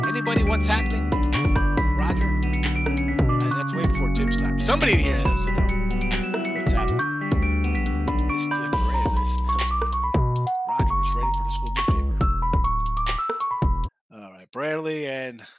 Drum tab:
CC |----------------|----------------|----------------|----------------|
HH |x--x--xxx-xx----|x---x-xxx--x---x|x--x--x-x-xx----|x---x-xxx--x---x|
CP |------------x---|--------x-------|------------x---|--------x-------|
SD |--------------r-|----------r-----|----------------|----------r-----|
BD |---o------o--oo-|o--o---------o--|---o---------o--|o--o---------o--|

CC |----------------|x---------------|----------------|----------------|
HH |x--x--xxx-xx----|x---x-xxx--x---x|x--x--x-x-xx----|x---x-xxx--x---x|
CP |----------------|--------x-------|------------x---|--------x-------|
SD |----------------|----------r-----|----------------|----------r-----|
BD |---o------o-----|o--o---------o--|---o---------o--|o--o---------o--|